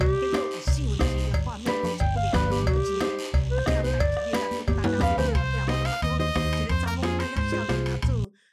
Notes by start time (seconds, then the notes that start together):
0.00 C2 G4, bombo low, cowbell, high conga, long guiro
0.33 D#4 G4 C5, bombo rim, cowbell, high conga, short guiro
0.51 short guiro
0.67 C2, bombo low, cowbell, high conga, long guiro
0.99 C2 D#4 G4 C5, bombo low, bombo rim, cowbell, high conga, short guiro
1.18 short guiro
1.33 G1, bombo low, cowbell, high conga, long guiro
1.66 D4 G4 B4, bombo rim, cowbell, high conga, short guiro
1.83 low conga, short guiro
2.00 G1 G5, bombo low, cowbell, high conga, long guiro
2.17 F5
2.33 G1 D4 G4 B4, bombo low, bombo rim, cowbell, high conga, low conga, short guiro
2.50 G4, high conga, short guiro
2.67 C2 G4, bombo low, cowbell, long guiro
3.00 D#4 G4 C5, bombo rim, cowbell, high conga, short guiro
3.19 short guiro
3.34 C2, bombo low, cowbell, high conga, long guiro
3.51 C5
3.66 C2 D#4 G4 C5 D#5, bombo low, bombo rim, cowbell, high conga, low timbale, short guiro
3.83 C5, high conga, short guiro
4.00 G1 D5, bombo low, cowbell, long guiro
4.17 bombo rim
4.33 D4 G4 B4, bombo rim, cowbell, high conga, short guiro
4.51 high conga, short guiro
4.67 G1 G4, bombo low, cowbell, high conga, long guiro
4.84 G2 B4, high conga, high timbale
5.00 F2 D4 G4 B4 F5, bombo low, bombo rim, cowbell, low timbale, short guiro
5.17 D2 C5, low conga, low timbale, short guiro
5.35 C2 C5, bombo low, high timbale
5.68 D#4 G4 C5 D#5, bombo rim, high conga, high timbale, short guiro
5.85 F5, high timbale, short guiro
6.02 D#2 D#5, bombo low, high timbale, long guiro
6.19 D#4 G4 C5 D#5
6.36 D#2 D#4 G4 C5, bombo low, bombo rim, high conga, high timbale, short guiro
6.53 high timbale, short guiro
6.69 F2 C5, bombo low, high timbale, long guiro
6.86 A#4, bombo rim
7.03 F4 G#4 C5, bombo rim, high conga, high timbale, short guiro
7.20 C5, high timbale, short guiro
7.36 G#2 C5, bombo low, high timbale, long guiro
7.52 F4 G#4 C5
7.68 C2 F4 G#4 C5, bombo rim, high conga, high timbale, short guiro
7.86 high timbale, short guiro
8.02 A#1, bombo low, high timbale, long guiro